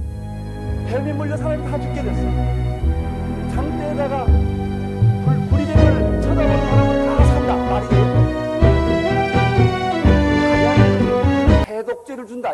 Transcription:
Already playing: double bass section G#1, cello section G#2, french horn section B3 G#4, viola section D#4, violin section B4 G#5
0.69 taiko
1.40 double bass section B1, cello section B2, french horn section D#4, violin section F#5
2.82 double bass section E1, cello section E2, french horn section B3 G4, viola section E4, violin section B4 G5, taiko
3.54 taiko
4.27 double bass section G1, cello section G2, viola section D4, taiko, reverse cymbal
5.02 taiko low-mid
5.27 taiko mid
5.50 french horn section E4, flute E5, violin section E5, taiko low
5.74 double bass section G#1, cello section G#2, timpani G#2, pipe organ B3 G#4 B4 D#5, french horn section D#4, viola section B4 D#5, flute D#5, violin section D#5, taiko, sub drop
5.99 double bass section G#1, cello section G#2, viola section A#4 C#5
6.22 double bass section G#1, cello section G#2, french horn section C#4, viola section B4 D#5, flute C#5, violin section C#5
6.46 double bass section G#1, cello section G#2, viola section B4 D#5
6.71 double bass section G#1, cello section G#2, viola section A#4 C#5, taiko low-mid
7.18 double bass section B1, cello section B2, french horn section B3, pipe organ F#4, violin section B4, flute B4, viola section B4 D#5, taiko
7.42 double bass section B1, cello section B2, viola section A#4 C#5
7.66 double bass section B1, cello section B2, viola section B4 D#5
7.90 double bass section B1, cello section B2, french horn section B3, viola section B4 D#5, violin section B4, flute B4
8.14 double bass section B1, cello section B2, french horn section D#4, viola section A#4 C#5, violin section D#5, flute D#5, taiko low-mid
8.59 double bass section E1, cello section E2, french horn section E4, viola section G4 B4, violin section E5, flute E5, taiko
8.63 pipe organ G3 E5
8.85 double bass section E1, cello section E2, viola section F#4 A#4
9.07 double bass section E1, cello section E2, french horn section G4, viola section G4 B4, violin section G5
9.11 flute G5
9.33 double bass section E1, cello section E2, viola section G4 B4
9.55 double bass section E1, cello section E2, french horn section F#4, viola section F#4 A#4, violin section F#5, flute F#5, taiko low-mid
9.93 french horn section E4, violin section E5, flute E5
10.03 double bass section G1, cello section G2, french horn section D4, viola section G4 B4, violin section D5, flute D5, taiko
10.29 double bass section G1, cello section G2, viola section F#4 A4
10.52 double bass section G1, cello section G2, viola section G4 B4
10.76 double bass section G1, cello section G2, viola section G4 B4, taiko low-mid
10.99 double bass section G1, cello section G2, french horn section B3, viola section F#4 A4, flute B4, violin section B4, taiko high
11.23 french horn section C#4, flute C#5, violin section C#5, taiko low
11.47 double bass section G#1, cello section G#2, pipe organ G#3 D#4 G#4, french horn section D#4, viola section B4 D#5, violin section D#5, flute D#5, taiko

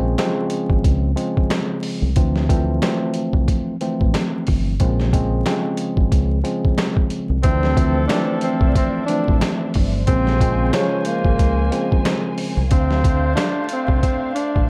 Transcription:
Already playing: fingered electric bass A#1, tine electric piano C#3 F3 G#3 C4
0.18 tine electric piano C#3 F3 G#3 C4, snare, closed hi-hat
0.50 closed hi-hat
0.70 fingered electric bass G#1, kick
0.84 fingered electric bass C#2, kick, closed hi-hat
1.16 tine electric piano C#3 F3 G#3 C4, closed hi-hat
1.37 kick
1.50 snare, closed hi-hat
1.83 open hi-hat
2.02 fingered electric bass C2
2.16 tine electric piano D2 E3 F3 A3 C4, fingered electric bass D2, kick, closed hi-hat
2.36 snare
2.49 tine electric piano D2 E3 F3 A3 C4, kick, closed hi-hat
2.82 tine electric piano D2 E3 F3 A3 C4, snare, closed hi-hat
3.14 closed hi-hat
3.33 fingered electric bass C2, kick
3.48 kick, closed hi-hat
3.81 tine electric piano D2 E3 F3 A3 C4, closed hi-hat
4.01 fingered electric bass A1, kick
4.14 snare, closed hi-hat
4.47 fingered electric bass G1, kick, open hi-hat
4.80 fingered electric bass A#1, tine electric piano C#3 F3 G#3 C4, kick, closed hi-hat
5.00 snare
5.13 tine electric piano C#3 F3 G#3 C4, kick, closed hi-hat
5.46 tine electric piano C#3 F3 G#3 C4, snare, closed hi-hat
5.77 closed hi-hat
5.97 fingered electric bass G#1, kick
6.12 fingered electric bass C#2, kick, closed hi-hat
6.43 tine electric piano C#3 F3 G#3 C4, closed hi-hat
6.65 kick
6.78 snare, closed hi-hat
6.97 kick
7.10 closed hi-hat
7.30 fingered electric bass C2
7.43 tine electric piano D2 E3 F3 A3 C4, fingered electric bass D2, horn section F3 E4 A4, tenor saxophone C4, string section D4 C5 D5 E5, kick, closed hi-hat
7.63 snare
7.76 tine electric piano D2 E3 F3 A3 C4, kick, closed hi-hat
8.07 tine electric piano D2 E3 F3 A3 C4, tenor saxophone D4, finger snap, snare, closed hi-hat
8.41 tenor saxophone C4, closed hi-hat
8.61 fingered electric bass C2, kick
8.75 tenor saxophone C4, kick, closed hi-hat
9.06 tine electric piano D2 E3 F3 A3 C4, tenor saxophone D4, closed hi-hat
9.28 fingered electric bass A1, kick
9.41 finger snap, snare, closed hi-hat
9.74 fingered electric bass G1, kick, open hi-hat
10.07 fingered electric bass A#1, tine electric piano C#3 F3 G#3 C4, string section C#3 A#4 G#5, horn section G#3 F4 C5, tenor saxophone C4, kick, closed hi-hat
10.27 snare
10.40 tine electric piano C#3 F3 G#3 C4, kick, closed hi-hat
10.73 tine electric piano C#3 F3 G#3 C5, tenor saxophone C#4, finger snap, snare, closed hi-hat
11.05 tenor saxophone A#3, closed hi-hat
11.25 fingered electric bass G#1, kick
11.39 fingered electric bass C#2, kick, closed hi-hat
11.71 tine electric piano C#3 F3 G#3 C4, closed hi-hat
11.92 kick
12.05 finger snap, snare, closed hi-hat
12.38 open hi-hat
12.57 fingered electric bass C2
12.71 fingered electric bass D2, horn section A3 F4 C5, tenor saxophone C4, string section D4 E5 F5, kick, closed hi-hat
12.91 snare
13.04 kick, closed hi-hat
13.35 tenor saxophone D4, finger snap, snare, closed hi-hat
13.69 tenor saxophone C4, closed hi-hat
13.88 fingered electric bass C2, kick
14.02 tenor saxophone C4, kick, closed hi-hat
14.35 tenor saxophone D4, closed hi-hat
14.56 fingered electric bass A1, kick

